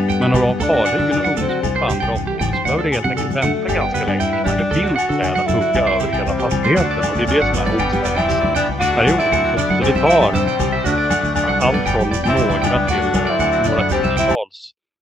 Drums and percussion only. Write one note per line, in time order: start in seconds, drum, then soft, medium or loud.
0.09 shekere medium
0.34 high conga medium
0.34 low conga medium
0.34 low agogo medium
0.34 shekere medium
0.49 high conga medium
0.61 shekere medium
0.86 low agogo medium
0.86 shekere medium
1.00 high conga medium
1.11 low conga medium
1.11 low agogo medium
1.11 shekere medium
1.25 high conga medium
1.25 shekere soft
1.37 low conga medium
1.37 shekere medium
1.63 low agogo medium
1.63 shekere medium
1.90 low conga medium
1.90 shekere medium
2.02 low agogo medium
2.15 shekere medium
2.41 high conga medium
2.41 low conga medium
2.41 low agogo medium
2.41 shekere medium
2.54 high conga medium
2.67 shekere medium
2.92 low agogo medium
2.92 shekere medium
3.05 high conga medium
3.17 low conga medium
3.17 low agogo medium
3.17 shekere medium
3.31 high conga medium
3.31 shekere soft
3.42 low conga medium
3.42 shekere medium
3.69 low agogo medium
3.69 shekere medium
3.95 low conga medium
3.95 shekere medium
4.08 low agogo medium
4.20 shekere medium
4.46 high conga medium
4.46 low conga medium
4.46 low agogo medium
4.46 shekere medium
4.59 high conga medium
4.73 shekere medium
4.87 shekere soft
4.98 low agogo medium
4.98 shekere medium
5.12 shekere soft
5.23 low conga medium
5.23 low agogo medium
5.23 shekere medium
5.36 high conga medium
5.36 shekere soft
5.49 low conga medium
5.49 shekere medium
5.61 shekere soft
5.74 high conga medium
5.74 low agogo medium
5.74 shekere medium
6.00 low conga medium
6.00 shekere medium
6.14 low agogo medium
6.14 shekere soft
6.26 shekere medium
6.39 shekere soft
6.51 high conga medium
6.51 low conga medium
6.51 low agogo medium
6.51 shekere medium
6.64 high conga medium
6.64 shekere soft
6.77 shekere medium
7.03 high conga medium
7.03 low agogo medium
7.03 shekere medium
7.15 shekere soft
7.27 low agogo medium
7.27 shekere medium
7.54 low conga medium
7.54 shekere medium
7.67 high conga medium
7.79 low agogo medium
7.79 shekere medium
7.93 high conga medium
7.93 shekere soft
8.05 shekere medium
8.18 high conga medium
8.18 low agogo medium
8.18 shekere soft
8.30 low conga medium
8.30 shekere medium
8.44 high conga medium
8.56 low conga medium
8.56 low agogo medium
8.56 shekere medium
8.82 shekere medium
9.07 high conga medium
9.07 low agogo medium
9.07 shekere medium
9.21 shekere soft
9.32 low agogo medium
9.32 shekere medium
9.57 low conga medium
9.57 shekere medium
9.70 high conga medium
9.84 low agogo medium
9.84 shekere medium
9.95 high conga medium
9.95 shekere soft
10.10 shekere medium
10.21 high conga medium
10.21 low agogo medium
10.21 shekere soft
10.34 low conga medium
10.34 shekere loud
10.46 high conga medium
10.46 shekere soft
10.60 low conga medium
10.60 low agogo medium
10.60 shekere medium
10.86 shekere medium
11.10 high conga medium
11.10 low agogo medium
11.10 shekere medium
11.24 shekere soft
11.36 low agogo medium
11.36 shekere medium
11.61 low conga medium
11.61 shekere medium
11.75 high conga medium
11.87 low agogo medium
11.87 shekere medium
12.00 high conga medium
12.00 shekere soft
12.14 shekere medium
12.26 high conga medium
12.26 low agogo medium
12.26 shekere soft
12.37 low conga medium
12.37 shekere medium
12.50 high conga medium
12.50 shekere soft
12.63 low conga medium
12.63 low agogo medium
12.63 shekere medium
12.88 shekere medium
13.02 shekere soft
13.14 high conga medium
13.14 low agogo medium
13.14 shekere medium
13.40 low agogo medium
13.40 shekere medium
13.52 shekere soft
13.64 low conga medium
13.64 shekere medium
13.90 low agogo medium
13.90 shekere medium
14.03 high conga medium
14.03 shekere soft
14.17 low conga medium
14.17 shekere medium
14.29 high conga medium
14.29 low agogo medium
14.29 shekere soft